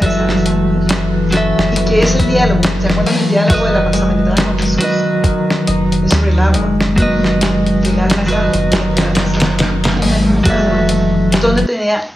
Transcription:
Already playing: analog synth bass F#1, harp A3 C#4 E4
0.00 harp E3, clean electric guitar F#3 F#4, kick, closed hi-hat
0.04 clean electric guitar A4 E5
0.29 snare
0.45 harp A3, closed hi-hat
0.89 harp E3, snare, closed hi-hat
1.31 clean electric guitar F#3 F#4 A4, harp C#4, snare, closed hi-hat
1.37 clean electric guitar E5
1.58 analog synth bass F#1, snare
1.76 harp E3, closed hi-hat
2.03 snare
2.19 harp E4, kick, closed hi-hat
2.63 harp E3, snare, closed hi-hat
2.90 snare
3.06 harp A3, open hi-hat
3.48 analog synth bass F#1, harp D#3, clean electric guitar F#3 F#4, kick, closed hi-hat
3.52 clean electric guitar B4 D#5
3.93 harp G#3, closed hi-hat
4.37 harp D#3, snare, closed hi-hat
4.62 closed hi-hat
4.78 clean electric guitar F#3 F#4, harp B3, closed hi-hat
4.83 clean electric guitar B4 D#5
5.24 harp D#3, kick, closed hi-hat
5.50 snare
5.67 analog synth bass F#1, harp D#4, closed hi-hat
5.92 closed hi-hat
6.11 analog synth bass D#2, harp D#3, snare, closed hi-hat
6.54 analog synth bass F#1, harp G#3, closed hi-hat
6.81 snare
6.96 harp D#3, clean electric guitar F#3 F#4 B4, kick, closed hi-hat
7.02 clean electric guitar D#5
7.24 snare
7.41 harp G#3, snare, closed hi-hat
7.66 closed hi-hat
7.85 harp D#3, closed hi-hat
8.10 snare, closed hi-hat
8.26 clean electric guitar F#3 F#4 B4, harp B3, closed hi-hat
8.32 clean electric guitar D#5
8.54 analog synth bass F#1, closed hi-hat
8.72 analog synth bass F#1, harp D#3, snare, closed hi-hat
8.97 snare, closed hi-hat
9.15 harp D#4, snare, closed hi-hat
9.40 snare, closed hi-hat
9.59 harp D#3, snare, closed hi-hat
9.84 snare, closed hi-hat
10.02 analog synth bass G#1, harp G#3, open hi-hat
10.44 analog synth bass F#1, harp E3, clean electric guitar F#3 F#4, kick, closed hi-hat
10.48 clean electric guitar A4 E5
10.89 harp A3, closed hi-hat
11.32 harp E3, snare, closed hi-hat
11.58 closed hi-hat

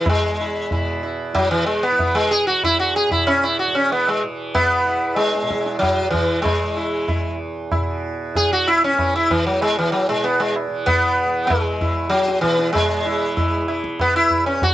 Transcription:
Already playing: tanpura E2 B2 E3
0.06 sitar G#3, tabla na, tabla ge
0.14 tanpura E2
0.40 sitar E4
0.71 tanpura B2, sitar E4, tabla tin, tabla ge
1.03 sitar E4
1.33 tanpura E3, sitar F#3, tabla na, tabla ge
1.51 sitar E3
1.66 sitar G#3
1.83 sitar B3
1.92 tanpura E3
1.99 tabla tin, tabla ge
2.15 sitar G#3
2.31 sitar G#4
2.47 tanpura E2, sitar F#4
2.64 sitar E4, tabla na, tabla ge
2.80 sitar F#4
2.95 sitar G#4, tabla te
3.08 tanpura B2, sitar E4, tabla ge
3.27 sitar C#4, tabla na
3.44 sitar E4
3.59 sitar F#4
3.67 tanpura E3
3.75 sitar C#4
3.92 sitar B3, tabla tin
4.08 sitar G#3
4.24 tanpura E3
4.55 sitar B3, tabla na, tabla ge
4.84 tanpura E2, sitar E4
5.16 sitar G#3, tabla te
5.35 tabla te
5.42 tanpura B2
5.50 sitar E4, tabla ke
5.66 tabla te
5.79 sitar F#3, tabla na, tabla ge
6.02 tanpura E3
6.11 sitar E3, tabla ge
6.42 sitar G#3, tabla na, tabla ge
6.60 tanpura E3
6.77 sitar E4
7.08 sitar E4, tabla tin, tabla ge
7.19 tanpura E2
7.72 sitar E4, tabla na, tabla ge
7.77 tanpura B2
8.34 tanpura E3, sitar G#4, tabla tin, tabla ge
8.53 sitar F#4
8.68 sitar E4
8.84 sitar C#4
8.93 tanpura E3
8.99 tabla na, tabla ge
9.16 sitar E4
9.30 sitar E3, tabla ge
9.47 sitar F#3
9.51 tanpura E2
9.61 sitar G#3, tabla na
9.79 sitar E3
9.92 sitar F#3, tabla na
10.09 tanpura B2, sitar G#3
10.24 sitar B3, tabla tin
10.40 sitar G#3
10.56 tabla na
10.67 tanpura E3
10.86 sitar B3, tabla na, tabla ge
11.26 tanpura E3
11.47 sitar G#3, tabla na, tabla ge
11.81 tanpura E2, sitar E4, tabla ge
12.10 sitar F#3, tabla te
12.28 tabla te
12.41 tanpura B2, sitar E3, tabla ke
12.59 tabla te
12.73 sitar G#3, tabla na, tabla ge
12.99 tanpura E3
13.06 sitar E4
13.37 sitar E4, tabla tin, tabla ge
13.56 tanpura E3
13.68 sitar E4, tabla na
13.84 tabla ke
14.00 sitar B3, tabla na, tabla ge
14.14 tanpura E2, sitar E4
14.31 tabla ge
14.46 sitar C#4
14.62 sitar F#4, tabla tin, tabla ge

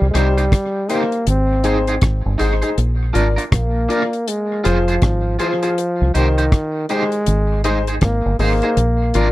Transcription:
Already playing: trombone G3
0.01 fingered electric bass C2
0.11 fingered electric bass C2, trombone G#3, grand piano D#4 G4 C5, clean electric guitar D#4 G4 C5
0.15 trombone G3, cross-stick, closed hi-hat
0.38 clean electric guitar D#4 G4 C5, closed hi-hat
0.52 kick, cross-stick, closed hi-hat
0.88 trombone A#3, grand piano D#4 G4 C5, clean electric guitar D#4 G4 C5, closed hi-hat
1.12 closed hi-hat
1.27 fingered electric bass G#1, trombone C4, closed hi-hat
1.63 grand piano D#4 G#4 C5, clean electric guitar D#4 G#4 C5, closed hi-hat
1.87 clean electric guitar D#4 G#4 C5, closed hi-hat
2.02 fingered electric bass G#1, kick, cross-stick, closed hi-hat
2.26 fingered electric bass G1
2.38 fingered electric bass G#1, clean electric guitar D#4 G#4 C5, grand piano D#4 G#4 C5, closed hi-hat
2.62 grand piano D#4 G#4 C5, clean electric guitar D#4 G#4 C5, closed hi-hat
2.78 fingered electric bass A#1, closed hi-hat
3.13 fingered electric bass G#1, clean electric guitar D4 F4 A#4, grand piano F4 A#4 D5, closed hi-hat
3.36 clean electric guitar D4 F4 A#4, closed hi-hat
3.52 fingered electric bass A#1, trombone A#3, kick, cross-stick, closed hi-hat
3.89 clean electric guitar D4 F4 A#4, grand piano F4 A#4 D5, closed hi-hat
4.13 closed hi-hat
4.28 trombone G#3, closed hi-hat
4.64 fingered electric bass F1, trombone F3, grand piano F4 G#4 C5, clean electric guitar F4 G#4 C5, closed hi-hat
4.88 clean electric guitar F4 G#4 C5, closed hi-hat
5.02 fingered electric bass G#1, kick, cross-stick, closed hi-hat
5.39 trombone F3, clean electric guitar F4 G#4 C5, grand piano F4 G#4 C5, closed hi-hat
5.63 grand piano F4 G#4 C5, clean electric guitar F4 G#4 C5, closed hi-hat
5.78 closed hi-hat
6.01 fingered electric bass C2
6.14 fingered electric bass C2, trombone D#3, grand piano D#4 G4 C5, clean electric guitar D#4 G4 C5, closed hi-hat
6.38 clean electric guitar D#4 G4 C5, closed hi-hat
6.52 kick, cross-stick, closed hi-hat
6.89 trombone G#3, grand piano D#4 G4 C5, clean electric guitar D#4 G4 C5, closed hi-hat
7.12 closed hi-hat
7.26 fingered electric bass G#1, closed hi-hat
7.64 trombone G#3, grand piano D#4 G#4 C5, clean electric guitar D#4 G#4 C5, closed hi-hat
7.87 clean electric guitar D#4 G#4 C5, closed hi-hat
8.01 fingered electric bass G#1, trombone A#3, kick, cross-stick, closed hi-hat
8.26 fingered electric bass G1
8.39 fingered electric bass G#1, trombone A#3, grand piano D#4 G#4 C5, clean electric guitar D#4 G#4 C5, open hi-hat
8.62 grand piano D#4 G#4 C5, clean electric guitar D#4 G#4 C5, closed hi-hat
8.77 fingered electric bass A#1, closed hi-hat
9.14 fingered electric bass G#1, clean electric guitar D4 F4 A#4, grand piano F4 A#4 D5, closed hi-hat

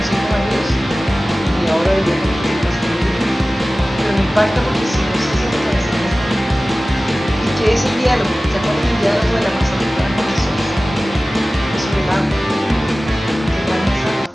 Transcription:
Already playing: distorted electric guitar F3 A#3
0.10 picked electric bass C2, distorted electric guitar C3 G3 C4, snare
0.30 picked electric bass C2, distorted electric guitar C3 G3 C4, kick, crash
0.48 picked electric bass C2, distorted electric guitar C3 G3 C4, snare
0.67 picked electric bass C2, distorted electric guitar C3 G3 C4, kick, crash
0.87 picked electric bass A1, distorted electric guitar C3 G3 C4, snare
1.06 picked electric bass G1, distorted electric guitar G2 D3 G3, kick, crash
1.25 picked electric bass G1, distorted electric guitar G2 D3 G3, snare
1.45 picked electric bass E2, distorted electric guitar G2 D3 G3, kick, crash
1.66 distorted electric guitar G2 D3 G3, snare
1.84 picked electric bass D2, distorted electric guitar D3 A3 D4, kick, crash
2.04 picked electric bass D2, distorted electric guitar D3 A3 D4, snare
2.24 picked electric bass D2, distorted electric guitar D3 A3 D4, kick, crash
2.44 picked electric bass D2, distorted electric guitar D3 A3 D4, snare
2.62 picked electric bass A#1, distorted electric guitar A#2 F3 A#3, kick, crash
2.82 picked electric bass A#1, distorted electric guitar A#2 F3 A#3, snare
3.01 picked electric bass A#1, distorted electric guitar A#2 F3 A#3, kick, crash
3.19 picked electric bass C2, distorted electric guitar C3 G3 C4, snare
3.24 distorted electric guitar C4
3.39 picked electric bass C2, distorted electric guitar C3 G3 C4, kick, crash
3.58 picked electric bass C2, distorted electric guitar C3 G3 C4, snare
3.77 picked electric bass C2, distorted electric guitar C3 G3 C4, kick, crash
3.82 distorted electric guitar C4
3.97 picked electric bass C2, distorted electric guitar C3 G3 C4, snare
4.16 picked electric bass G1, distorted electric guitar G2 D3 G3, kick, crash
4.35 picked electric bass G1, distorted electric guitar G2 D3 G3, snare
4.54 picked electric bass C2, distorted electric guitar G2 D3 G3, kick, crash
4.75 distorted electric guitar G2 D3 G3, snare
4.93 picked electric bass D2, distorted electric guitar D3 A3 D4, kick, crash
5.14 picked electric bass D2, distorted electric guitar D3 A3 D4, snare
5.33 picked electric bass D2, distorted electric guitar D3 A3 D4, kick, crash
5.52 picked electric bass D2, distorted electric guitar D3 A3 D4, snare
5.72 picked electric bass A#1, distorted electric guitar A#2 F3 A#3, kick, crash
5.92 picked electric bass A#1, distorted electric guitar A#2 F3 A#3, snare
6.10 picked electric bass A#1, distorted electric guitar A#2 F3 A#3, kick, crash
6.29 picked electric bass C2, distorted electric guitar C3 G3 C4, snare
6.50 picked electric bass C2, distorted electric guitar C3 G3 C4, kick, crash
6.69 picked electric bass C2, distorted electric guitar C3 G3 C4, snare
6.88 picked electric bass C2, distorted electric guitar C3 G3 C4, kick, crash
7.08 picked electric bass F#1, distorted electric guitar C3 G3 C4, snare
7.27 picked electric bass G1, distorted electric guitar G2 D3 G3, kick, crash
7.47 picked electric bass G1, distorted electric guitar G2 D3 G3, snare
7.66 picked electric bass G1, distorted electric guitar G2 D3 G3, kick, crash
7.86 distorted electric guitar G2 D3 G3, snare
8.05 picked electric bass D2, distorted electric guitar D3 A3 D4, kick, crash
8.25 picked electric bass D2, distorted electric guitar D3 A3 D4, snare
8.44 picked electric bass D2, distorted electric guitar D3 A3 D4, kick, crash
8.62 picked electric bass D2, distorted electric guitar D3 A3 D4, snare
8.82 picked electric bass A#1, distorted electric guitar A#2 F3 A#3, kick, crash
9.01 picked electric bass A#1, distorted electric guitar A#2 F3 A#3, snare
9.21 picked electric bass A#1, distorted electric guitar A#2 F3 A#3, kick, crash
9.41 picked electric bass C2, distorted electric guitar C3 G3 C4, snare
9.60 picked electric bass C2, distorted electric guitar C3 G3 C4, kick, crash
9.79 picked electric bass C2, distorted electric guitar C3 G3 C4, snare
9.98 picked electric bass C2, distorted electric guitar C3 G3 C4, kick, crash
10.17 picked electric bass C2, distorted electric guitar C3 G3 C4, snare
10.37 picked electric bass G1, distorted electric guitar G2 D3 G3, kick, crash
10.55 picked electric bass G1, distorted electric guitar G2 D3 G3, snare
10.75 picked electric bass G1, distorted electric guitar G2 D3 G3, kick, crash
10.94 distorted electric guitar G2 D3 G3, snare
10.98 distorted electric guitar G2
11.14 picked electric bass D2, distorted electric guitar D3 A3 D4, kick, crash
11.32 picked electric bass D2, distorted electric guitar D3 A3 D4, snare
11.52 picked electric bass C2, distorted electric guitar C3 G3 C4, kick, crash
11.73 picked electric bass C2, distorted electric guitar C3 G3 C4, snare
11.93 picked electric bass D2, distorted electric guitar D3 A3 D4, kick, crash
12.11 picked electric bass D2, distorted electric guitar D3 A3, snare
12.31 picked electric bass G2, distorted electric guitar G3 D4 G4, kick, crash
12.50 snare
12.70 picked electric bass D2, distorted electric guitar D3 A3 D4, kick, crash
12.88 picked electric bass D2, distorted electric guitar D3 A3, snare
13.08 picked electric bass A2, distorted electric guitar A3 E4 A4, kick, crash
13.27 picked electric bass D2, distorted electric guitar D3 A3, snare
13.46 picked electric bass E2, distorted electric guitar E3 B3 E4, kick, crash
13.67 snare
13.86 picked electric bass C3, distorted electric guitar C4 G4 C5, kick, crash
14.06 snare

